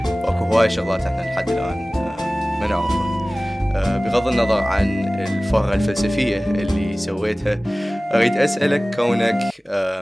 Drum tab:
HH |xxxxxxxx|xxxxxxxx|xxxxxxxx|xxxxxxxx|
SD |r-r---r-|-r--r---|r-r---r-|-r--r---|
BD |o--oo--o|o--oo--o|o--oo--o|o--oo--o|

HH |--------|
SD |--------|
BD |--------|